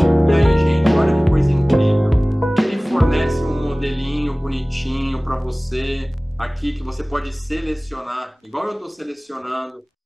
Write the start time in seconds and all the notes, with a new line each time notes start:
Already playing: F#3
0.00 D#2 C#4 D#4 F4 A#4, closed hi-hat
0.29 G#4
0.43 A#4, kick
0.84 F#3 C#4 D#4, snare, closed hi-hat
0.89 F4 G#4
1.27 C#2, kick
1.69 G#1 G#3 C4 E4, closed hi-hat
1.73 F#4 C5
2.13 kick
2.42 B4
2.57 snare, closed hi-hat
2.85 B3, snare
2.95 C#4
3.00 E1 E4 B4, kick
3.06 F#4
3.11 G#4